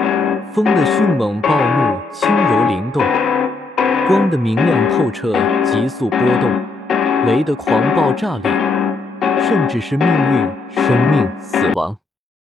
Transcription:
0.02 0.32 A2 medium
0.02 0.32 G3 medium
0.02 0.33 C#4 medium
0.02 0.33 F#4 medium
0.66 0.78 A2 medium
0.66 0.79 G3 medium
0.66 0.79 C#4 medium
0.66 0.80 F#4 loud
0.80 1.10 A2 medium
0.80 1.10 G3 medium
0.80 1.10 C#4 medium
0.80 1.10 F#4 medium
1.44 1.57 E3 medium
1.44 1.57 D4 medium
1.44 1.58 G#4 medium
1.44 1.58 C#5 medium
1.58 1.88 E3 medium
1.58 1.88 D4 medium
1.58 1.88 G#4 medium
1.58 1.88 C#5 medium
2.23 2.35 E3 medium
2.23 2.36 D4 medium
2.23 2.36 G#4 medium
2.23 2.36 C#5 medium
2.37 2.66 E3 medium
2.37 2.66 D4 medium
2.37 2.66 G#4 medium
2.37 2.66 C#5 medium
2.99 3.12 D3 medium
2.99 3.13 C4 medium
2.99 3.13 F#4 medium
2.99 3.14 B4 medium
3.13 3.43 D3 medium
3.13 3.44 C4 medium
3.13 3.44 F#4 medium
3.13 3.44 B4 medium
3.78 3.92 D3 medium
3.78 3.93 C4 medium
3.78 3.93 F#4 loud
3.78 3.93 B4 loud
3.93 4.22 D3 medium
3.93 4.22 C4 medium
3.93 4.22 F#4 medium
3.93 4.23 B4 medium
4.57 4.69 A2 medium
4.57 4.70 G3 medium
4.57 4.70 C#4 medium
4.57 4.70 F#4 medium
4.71 5.00 A2 medium
4.71 5.00 G3 medium
4.71 5.00 C#4 medium
4.71 5.00 F#4 medium
5.34 5.47 A2 medium
5.34 5.48 G3 medium
5.34 5.48 C#4 medium
5.34 5.48 F#4 medium
5.48 5.77 A2 medium
5.48 5.78 G3 medium
5.48 5.78 C#4 medium
5.48 5.78 F#4 medium
6.12 6.25 A2 medium
6.12 6.25 G3 medium
6.12 6.26 C#4 medium
6.12 6.26 F#4 medium
6.26 6.55 A2 medium
6.26 6.55 G3 medium
6.26 6.56 C#4 medium
6.26 6.56 F#4 medium
6.90 7.03 A2 medium
6.90 7.04 G3 medium
6.90 7.04 C#4 medium
6.90 7.04 F#4 loud
7.04 7.33 A2 medium
7.04 7.33 G3 medium
7.04 7.34 C#4 medium
7.04 7.34 F#4 medium
7.67 7.80 A2 medium
7.67 7.81 G3 medium
7.67 7.81 C#4 medium
7.67 7.81 F#4 medium
7.82 8.11 A2 medium
7.82 8.11 G3 medium
7.82 8.11 C#4 medium
7.82 8.11 F#4 medium
8.45 8.57 A2 medium
8.45 8.58 G3 medium
8.45 8.58 C#4 medium
8.45 8.59 F#4 medium
8.59 8.88 A2 medium
8.59 8.88 G3 medium
8.59 8.88 C#4 medium
8.59 8.88 F#4 medium
9.22 9.35 A2 medium
9.22 9.36 G3 medium
9.22 9.36 C#4 medium
9.22 9.36 F#4 medium
9.36 9.66 A2 medium
9.36 9.66 G3 medium
9.36 9.66 C#4 medium
9.36 9.66 F#4 medium
10.01 10.13 A2 medium
10.01 10.13 G3 medium
10.01 10.13 C#4 medium
10.01 10.13 F#4 loud
10.14 10.43 A2 medium
10.14 10.43 G3 medium
10.14 10.43 C#4 medium
10.14 10.44 F#4 medium
10.77 10.89 A2 medium
10.77 10.90 G3 medium
10.77 10.90 C#4 medium
10.77 10.90 F#4 medium
10.90 11.20 A2 medium
10.90 11.20 G3 medium
10.90 11.21 C#4 medium
10.90 11.21 F#4 medium
11.54 11.67 A2 medium
11.54 11.67 G3 medium
11.54 11.68 C#4 loud
11.54 11.68 F#4 medium
11.68 11.74 A2 medium
11.68 11.74 G3 medium
11.68 11.74 C#4 medium
11.68 11.74 F#4 medium

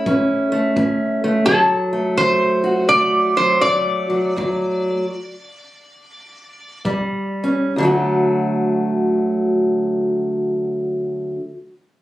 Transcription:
0.00 0.51 A3 medium
0.00 1.44 E4 medium
0.00 0.72 C#5 medium
0.06 0.72 A2 medium
0.06 0.75 C#4 medium
0.06 kick medium
0.52 1.24 A3 medium
0.76 1.42 A2 medium
0.76 1.44 C#4 medium
0.76 kick medium
1.24 1.47 A3 medium
1.46 2.12 D2 medium
1.46 3.36 F#3 medium
1.46 2.13 A4 medium
1.46 kick medium
1.93 2.88 A3 medium
2.17 2.84 D2 medium
2.17 2.91 C5 loud
2.17 kick medium
2.64 4.35 F#4 medium
2.89 3.57 D2 medium
2.89 3.60 A3 medium
2.89 3.37 D5 loud
2.89 kick medium
3.37 4.09 F#3 medium
3.37 3.63 C5 medium
3.61 4.32 D2 medium
3.61 4.88 A3 medium
3.61 6.80 D5 loud
3.61 kick medium
4.10 4.36 F#3 medium
4.36 5.04 D2 medium
4.36 5.05 F#3 medium
4.36 kick medium
6.85 7.70 D#2 medium
6.85 7.73 G3 medium
6.85 kick medium
7.44 7.73 C#4 medium
7.76 11.35 D2 medium
7.76 11.37 D3 medium
7.80 11.39 F#3 medium
7.80 11.42 A3 medium
7.85 11.44 F#4 medium

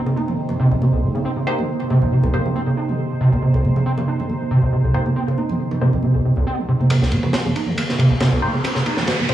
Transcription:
0.00 6.86 C3 medium
0.00 6.86 C4 medium
0.00 6.86 D#4 medium
0.00 6.86 C5 medium
0.06 0.12 C#3 medium
0.06 high bongo soft
0.16 0.29 D#4 medium
0.16 high conga medium
0.28 0.39 C#3 medium
0.28 low conga medium
0.38 0.51 D#3 loud
0.49 0.53 C3 medium
0.49 high bongo medium
0.49 high conga medium
0.49 low conga medium
0.60 0.69 C3 medium
0.71 0.75 C2 medium
0.71 low conga medium
0.82 0.91 C3 medium
0.82 high conga loud
0.93 1.05 C2 medium
1.03 1.13 C4 medium
1.15 1.20 C#3 medium
1.15 high conga medium
1.25 1.31 C4 loud
1.36 1.42 C#3 medium
1.47 1.60 A#3 medium
1.47 1.60 D#4 medium
1.47 1.60 G4 medium
1.47 1.60 C5 medium
1.58 1.70 C#3 medium
1.58 high conga medium
1.69 1.82 D#3 loud
1.80 1.84 C3 loud
1.80 high bongo medium
1.90 2.00 C3 loud
1.90 high conga medium
2.02 2.05 C2 medium
2.02 low conga medium
2.12 2.22 C3 medium
2.23 2.35 C2 medium
2.23 high bongo medium
2.23 high conga medium
2.23 low conga medium
2.34 2.47 A#3 medium
2.34 2.43 C4 medium
2.34 2.47 D#4 medium
2.34 2.47 G4 medium
2.34 2.47 C5 medium
2.45 2.51 C#3 medium
2.45 low conga medium
2.55 2.62 C4 loud
2.55 high conga medium
2.67 2.73 C#3 medium
2.77 2.90 D#4 medium
2.89 3.01 C#3 medium
2.89 high conga medium
2.99 3.12 D#3 loud
3.11 3.14 C3 loud
3.21 3.30 C3 loud
3.32 3.36 C2 medium
3.32 high conga medium
3.42 3.52 C3 medium
3.54 3.66 C2 medium
3.54 high bongo soft
3.64 3.74 C4 medium
3.64 high conga medium
3.76 3.82 C#3 medium
3.76 low conga medium
3.86 3.92 C4 medium
3.98 4.03 C#3 medium
3.98 high bongo medium
3.98 high conga medium
3.98 low conga medium
4.08 4.21 D#4 medium
4.20 4.31 C#3 medium
4.20 low conga medium
4.29 4.42 D#3 loud
4.29 high conga medium
4.41 4.44 C3 loud
4.51 4.61 C3 loud
4.62 4.66 C2 medium
4.62 high conga medium
4.73 4.82 C3 medium
4.84 4.96 C2 medium
4.94 5.08 A#3 medium
4.94 5.04 C4 medium
4.94 5.08 D#4 medium
4.94 5.08 G4 medium
4.94 5.08 C5 loud
5.06 5.12 C#3 medium
5.06 high conga medium
5.16 5.23 C4 loud
5.28 5.33 C#3 medium
5.28 high bongo soft
5.38 5.51 D#4 medium
5.38 high conga medium
5.49 5.61 C#3 medium
5.49 low conga medium
5.59 5.73 D#3 loud
5.71 5.75 C3 medium
5.71 high bongo medium
5.71 high conga medium
5.71 low conga medium
5.81 5.91 C3 loud
5.81 5.95 A#3 medium
5.81 5.95 D#4 medium
5.81 5.95 G4 medium
5.81 5.95 C5 medium
5.93 5.97 C2 medium
5.93 low conga medium
6.03 6.13 C3 medium
6.03 high conga medium
6.15 6.21 C2 medium
6.25 6.32 C3 medium
6.36 6.45 C2 loud
6.36 high conga medium
6.47 6.60 C4 loud
6.58 6.64 D#3 medium
6.68 6.72 C3 loud
6.80 6.88 C3 medium
6.80 high conga medium
6.90 7.00 C3 medium
6.90 9.33 C3 medium
6.90 9.33 C4 medium
6.90 9.33 D#4 medium
6.90 9.33 A#4 medium
6.90 kick loud
6.90 ride medium
6.90 riser medium
7.02 7.14 C2 medium
7.02 snare soft
7.12 7.41 C2 medium
7.12 7.22 C4 medium
7.12 ride medium
7.12 high conga loud
7.23 7.29 C#3 medium
7.23 kick medium
7.23 low conga medium
7.33 7.40 C4 loud
7.33 snare loud
7.33 ride medium
7.45 7.62 C2 medium
7.45 7.51 C#3 medium
7.45 high conga medium
7.45 low conga medium
7.56 7.69 D#4 medium
7.56 ride medium
7.66 7.75 C2 medium
7.66 7.79 C#3 medium
7.66 low conga medium
7.77 7.90 D#3 loud
7.77 ride medium
7.77 high conga medium
7.89 8.17 C2 loud
7.89 7.92 C3 loud
7.89 snare soft
7.99 8.09 C3 loud
7.99 kick medium
7.99 ride medium
8.10 8.14 C2 medium
8.10 high conga medium
8.20 8.30 C3 medium
8.20 snare loud
8.20 ride medium
8.32 8.44 C2 medium
8.32 kick loud
8.42 8.55 A#3 medium
8.42 8.52 C4 medium
8.42 8.55 D#4 medium
8.42 8.55 G4 medium
8.42 8.55 C5 loud
8.54 8.62 C2 medium
8.54 8.60 C#3 medium
8.54 high conga medium
8.64 8.71 C4 loud
8.64 kick loud
8.64 ride medium
8.75 8.81 C#3 medium
8.75 snare soft
8.86 9.15 C2 medium
8.86 8.99 D#4 medium
8.86 ride medium
8.86 high conga medium
8.97 9.09 C#3 medium
8.97 snare soft
8.97 low conga medium
9.08 9.21 D#3 loud
9.08 snare loud
9.08 ride medium
9.19 9.33 C2 medium
9.19 9.23 C3 medium
9.19 kick medium
9.19 high conga medium
9.19 low conga medium
9.29 9.33 C3 loud
9.29 9.33 A#3 medium
9.29 9.33 D#4 medium
9.29 9.33 G4 medium
9.29 9.33 C5 medium
9.29 kick loud
9.29 ride medium

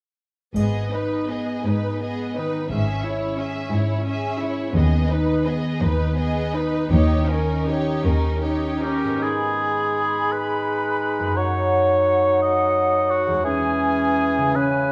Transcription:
0.55 1.25 G#1 soft
0.55 1.51 G#2 soft
0.55 2.70 G#2 soft
0.55 0.90 B3 soft
0.55 0.90 G#4 soft
0.55 0.90 D#5 soft
0.55 triangle soft
0.92 2.01 B3 soft
0.92 1.29 D#4 soft
0.92 1.30 B4 soft
1.29 1.66 B3 soft
1.29 2.74 D#4 soft
1.29 1.66 G#4 soft
1.29 1.66 D#5 soft
1.65 2.57 G#2 soft
1.65 2.01 D#4 soft
1.65 3.72 G#4 soft
1.65 2.01 B4 soft
1.65 2.02 B4 soft
2.01 2.34 B3 soft
2.01 2.74 B3 soft
2.01 2.34 G#4 soft
2.01 2.34 D#5 soft
2.36 2.74 D#3 soft
2.36 2.71 D#4 soft
2.36 2.71 B4 soft
2.36 2.72 B4 soft
2.70 3.35 G#1 soft
2.70 3.59 G#2 soft
2.70 4.79 G#2 soft
2.70 3.02 C#4 soft
2.70 3.03 G#4 soft
2.70 3.03 E5 soft
3.05 4.06 C#4 soft
3.05 3.39 E4 soft
3.05 3.39 C#5 soft
3.38 3.73 C#4 soft
3.38 4.79 E4 soft
3.38 3.73 G#4 soft
3.38 3.72 E5 soft
3.72 4.61 G#2 soft
3.72 4.06 E4 soft
3.72 4.07 E4 soft
3.72 5.46 G#4 soft
3.72 4.07 C#5 soft
4.05 4.38 C#4 soft
4.05 4.79 C#4 soft
4.05 4.39 G#4 soft
4.05 4.39 E5 soft
4.39 6.95 G#3 soft
4.39 4.75 E4 soft
4.39 4.76 E4 soft
4.39 4.76 C#5 soft
4.75 5.66 D#2 soft
4.75 5.42 D#2 soft
4.75 6.91 D#3 soft
4.75 5.08 B3 soft
4.75 5.08 G#4 soft
4.75 5.09 D#5 soft
5.10 5.45 D#4 soft
5.10 6.17 D#4 soft
5.10 5.45 B4 soft
5.10 5.46 B4 soft
5.45 5.81 B3 soft
5.45 5.81 G#4 soft
5.45 6.95 G#4 soft
5.45 5.82 D#5 soft
5.80 6.76 D#2 soft
5.80 6.17 D#4 soft
5.80 6.17 B4 soft
5.80 6.95 B4 soft
5.80 6.18 B4 soft
6.17 6.51 B3 soft
6.17 9.12 D#4 soft
6.17 6.51 G#4 soft
6.17 6.52 D#5 soft
6.54 6.95 B3 soft
6.54 6.90 D#4 soft
6.54 6.91 B4 soft
6.91 7.89 D#2 medium
6.91 7.63 D#2 medium
6.91 9.25 D#3 soft
6.91 7.26 D#4 soft
6.91 7.27 G4 soft
6.91 7.26 C#5 soft
7.28 7.66 C#4 soft
7.28 8.42 C#4 soft
7.28 7.67 D#4 soft
7.28 7.67 A#4 soft
7.66 8.04 D#4 soft
7.66 9.25 G4 soft
7.66 8.05 G4 soft
7.66 8.05 C#5 soft
8.04 9.06 D#2 soft
8.04 8.42 C#4 soft
8.04 8.43 D#4 soft
8.04 9.25 A#4 soft
8.04 8.43 A#4 soft
8.42 9.25 C#4 soft
8.42 8.80 D#4 soft
8.42 8.79 G4 soft
8.42 8.80 C#5 soft
8.82 9.25 A#3 soft
8.82 9.22 C#4 soft
8.82 9.22 D#4 soft
8.82 9.24 G4 soft
8.82 9.22 A#4 soft
9.04 11.31 G#2 soft
9.09 11.33 B3 soft
9.13 11.27 D#4 soft
9.18 11.32 G#3 soft
9.18 11.38 G#4 soft
9.22 13.41 D#4 soft
9.22 10.33 G#4 soft
9.22 11.33 B5 soft
10.32 11.38 B4 medium
11.19 13.38 F#2 soft
11.24 13.40 A#3 soft
11.28 13.43 D#4 soft
11.33 13.45 A#4 soft
11.37 13.40 F#3 soft
11.37 12.41 C#5 medium
11.37 13.22 F#5 soft
12.42 13.12 D#5 medium
13.10 13.44 F#4 medium
13.27 14.50 E2 soft
13.31 14.41 G#3 soft
13.36 14.46 G#4 soft
13.40 14.57 E3 soft
13.40 14.92 C#5 soft
13.44 14.52 C#4 medium
13.44 14.57 G#4 medium
13.44 14.52 G#5 medium
14.38 14.92 C#3 soft
14.42 14.92 G#3 soft
14.47 14.92 G#4 soft
14.51 14.92 B4 soft
14.55 14.92 C#3 medium
14.55 14.92 C#4 soft
14.55 14.92 B4 medium
14.55 14.92 G#5 soft

